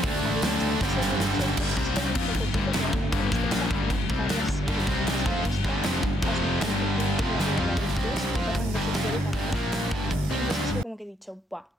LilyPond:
<<
  \new Staff \with { instrumentName = "Distorted electric guitar" } { \clef bass \time 4/4 \key g \minor \tempo 4 = 155 <d a d'>2 <g, d g>2 | r1 | r1 | <g, d g>8 <c g c'>4 <f c' f'>8 <g, d>8 <g, d g>8 <f, c f>8 <g, d>8 |
<f, c f>4 <g, d g>4. <f, c f>8 <g, d g>8 <f c' f'>8 | <g, d g>8 <c g c'>4 <f c' f'>8 <g, d>8 <g, d g>8 <f, c f>8 <g, d>8 | <g, d g>8 <bes, f bes>4 <g, d g>8 <g, d>8 <c g c'>8 <d a d'>8 <g, d>8 | }
  \new Staff \with { instrumentName = "Distorted electric guitar" } { \clef bass \time 4/4 \key g \minor <d a d'>2 <g, d g>2 | <g, d g>8 <c g c'>4 <f c' f'>8 <g, d>8 <g, d g>8 <f, c f>8 <g, d>8 | <g, d g>8 <bes, f bes>4 <g, d g>8 <g, d>8 <c g c'>8 <d a d'>8 <g, d>8 | <g, d g>8 <c g c'>4 <f c' f'>8 <g, d>8 <g, d g>8 <f, c f>8 <g, d>8 |
<f, c f>4 <g, d g>4. <f, c f>8 <g, d g>8 <f c' f'>8 | r1 | r1 | }
  \new Staff \with { instrumentName = "Overdriven electric guitar" } { \clef bass \time 4/4 \key g \minor <d a d'>2 <g, d g>2 | <g, d g>8 <c g c'>4 <f c' f'>8 <g, d>8 <g, d g>8 <f, c f>8 <g, d>8 | <g, d g>8 <bes, f bes>4 <g, d g>8 <g, d>8 <c g c'>8 <d a d'>8 <g, d>8 | <g, d g>8 <c g c'>4 <f c' f'>8 <g, d>8 <g, d g>8 <f, c f>8 <g, d>8 |
<f, c f>4 <g, d g>4. <f, c f>8 <g, d g>8 <f c' f'>8 | <g, d g>8 <c g c'>4 <f c' f'>8 <g, d>8 <g, d g>8 <f, c f>8 <g, d>8 | <g, d g>8 <bes, f bes>4 <g, d g>8 <g, d>8 <c g c'>8 <d a d'>8 <g, d>8 | }
  \new Staff \with { instrumentName = "Picked electric bass" } { \clef bass \time 4/4 \key g \minor d,8 a,,8 d,8 d,8 g,,8 g,,8 g,,8 g,,8 | g,,8 c,4 f,8 g,,8 g,,8 f,,8 g,,8 | g,,8 bes,,4 g,,8 g,,8 c,8 d,8 g,,8 | g,,8 c,4 f,8 g,,8 g,,8 f,,8 g,,8 |
r4 g,,4. f,,8 g,,8 f,8 | g,,8 c,4 f,8 g,,8 g,,8 f,,8 g,,8 | g,,8 bes,,4 g,,8 g,,8 c,8 d,8 g,,8 | }
  \new DrumStaff \with { instrumentName = "Drums" } \drummode { \time 4/4 <hho bd>4 <hho sn>4 <bd sn>8 sn8 sn8 sn8 | <cymc bd>16 sn16 <bd sn>8 <cymc sn>8 <cymc bd>8 <cymc bd>8 bd8 <cymc sn>8 bd8 | <cymc bd>8 <bd sn>8 <cymc sn>8 bd8 <cymc bd>8 bd8 <cymc sn>8 bd8 | <cymc bd>16 sn16 <bd sn>8 <cymc sn>8 bd8 <cymc bd>8 bd8 <cymc sn>8 bd8 |
<cymc bd>4 <cymc sn>4 cymc8 bd8 sn8 tomfh8 | <hho bd>16 sn16 <bd sn>8 <hho sn>8 bd8 <hho bd>4 <hho sn>4 | <hho bd>8 <bd sn>8 <hho sn>8 bd8 <hho bd>4 <hho sn>4 | }
>>